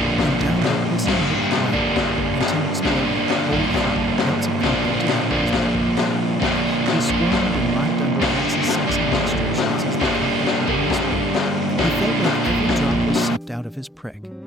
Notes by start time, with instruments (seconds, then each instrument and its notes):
Already playing: overdriven electric guitar A#2 D3 F3 A#3 D4
0.18 kick, snare, open hi-hat
0.40 kick, clap
0.63 snare, clap, open hi-hat
1.06 overdriven electric guitar G2 D3 G3 A#3 D4, kick, snare, crash
1.51 snare, clap, open hi-hat
1.73 overdriven electric guitar G2 D3 G3 A#3 D4, kick
1.96 kick, snare, open hi-hat
2.18 kick
2.40 snare, clap, open hi-hat
2.82 overdriven electric guitar G2 D3 G3 A#3, kick, snare, open hi-hat
2.87 overdriven electric guitar D4
3.29 snare, clap, open hi-hat
3.52 overdriven electric guitar G2 D3 G3 A#3 D4, kick
3.74 kick, snare, open hi-hat
3.96 kick
4.18 snare, clap, open hi-hat
4.62 overdriven electric guitar A#2 D3 F3 A#3 D4, kick, snare, open hi-hat
5.08 snare, clap, open hi-hat
5.30 overdriven electric guitar A#2 D3 F3 A#3 D4, kick
5.53 kick, snare, open hi-hat
5.75 kick
5.97 snare, clap, open hi-hat
6.40 overdriven electric guitar A#2 D3 F3 A#3 D4, kick, snare, open hi-hat
6.87 snare, clap, open hi-hat
7.08 overdriven electric guitar A#2 D3 F3 A#3 D4, kick
7.32 kick, snare, open hi-hat
7.54 kick
8.20 overdriven electric guitar G2 D3 G3 A#3 D4, kick, snare, crash
8.68 snare, open hi-hat
8.87 overdriven electric guitar G2 D3 G3 A#3 D4, kick
9.12 kick, snare, open hi-hat
9.34 kick
9.57 snare, open hi-hat
10.00 overdriven electric guitar G2 D3 G3 A#3 D4, kick, snare, open hi-hat
10.46 snare, open hi-hat
10.66 overdriven electric guitar G2 D3 G3 A#3 D4, kick
10.90 kick, snare, open hi-hat
11.12 kick
11.34 snare, open hi-hat
11.78 overdriven electric guitar A#2 D3 F3 A#3 D4, kick, snare, open hi-hat
12.24 snare, open hi-hat
12.44 overdriven electric guitar A#2 D3 F3 A#3 D4, kick
12.69 kick, snare, open hi-hat
12.91 kick
13.15 snare, open hi-hat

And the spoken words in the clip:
and down her pussy milked wildly, and Tim exploded. Holy fuck, gouts of cum bolted out of his prick. He squirmed and writhed under Alexa's sexy ministrations as they caught that glorious wave. He felt like every drop was sucked out of his prick.